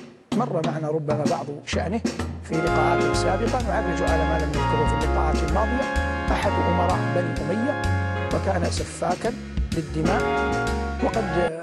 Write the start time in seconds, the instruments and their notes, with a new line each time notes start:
0.31 hi-hat pedal, high tom
0.64 high tom
1.10 mid tom
1.25 snare, hi-hat pedal
1.73 floor tom
2.05 snare
2.19 floor tom, hi-hat pedal
2.50 trombone section G#3 C#4 F4, trumpet section C#4 G#4 C5 F5, snare
2.67 upright bass A#1, kick, ride
2.98 saxophone section C#3 A#3 G#4 C5, snare
3.13 upright bass G#1, kick, hi-hat pedal, ride
3.44 saxophone section C#3 A#3 C4 G#4, snare
3.60 upright bass C2, trombone section F3 G#3 C#4, trumpet section F4 C5 C#5 G#5, kick, ride
4.07 upright bass C#2, kick, hi-hat pedal, ride
4.39 ride
4.53 upright bass A#1, trombone section C#3 F3 A#3, saxophone section C#3 A#3 C4 G#4, kick, snare, ride
4.58 trumpet section G#4 C#5 F5 A#5
4.86 kick
5.01 upright bass C2, trombone section G#3 C#4 F4, trumpet section C#4 G#4 C5 F5, kick, hi-hat pedal, ride
5.33 snare
5.48 upright bass C#2, trombone section C#3 F3 G#3, trumpet section F4 C5 C#5 G#5, kick, ride
5.81 muted upright bass stroke, snare
5.95 upright bass D#2, kick, hi-hat pedal, ride
6.28 muted upright bass stroke, kick, ride
6.39 upright bass F2, trombone section C#3 F3 A#3, trumpet section A5, kick, ride
6.46 trumpet section G#4 C#5 F5 A#5
6.89 upright bass A#2, trombone section C#3 F3 G#3, trumpet section F4 C5 C#5 G#5, kick, hi-hat pedal, ride
7.36 upright bass G#2, trombone section C#3 F3 G#3, trumpet section F4 C5 C#5 G#5, kick, ride
7.83 upright bass F#2, kick, hi-hat pedal, ride
8.15 saxophone section C#3 A#3 C#4 G#4
8.31 upright bass F2, kick, ride
8.63 snare
8.77 upright bass D#2, kick, hi-hat pedal, ride
9.09 snare
9.24 upright bass C#2, kick, ride
9.57 kick
9.72 upright bass F2, kick, hi-hat pedal, ride
9.88 upright bass C#2
10.02 upright bass A#1, saxophone section D#3 F#3 C#4 G#4, trombone section A#3 C#4 G#4, trumpet section F#4 A#4 F5, snare
10.06 trumpet section C#4
10.19 upright bass D#2, kick, ride
10.34 upright bass C#2, snare
10.49 upright bass A#1, snare
10.66 upright bass C#2, kick, hi-hat pedal, ride
10.99 saxophone section D#3 F#3 C#4 F#4
11.13 upright bass C2, trombone section A#2 C#3 G#3, trumpet section C#5 F5 G#5, kick, ride
11.17 trumpet section F#4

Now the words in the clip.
مر معنا ربما بعض شأنه في لقاءات سابقة. نعرج على ما لم نذكره في اللقاءات الماضية. أحد أمراء بني أمية وكان سفاكا للدماء وقد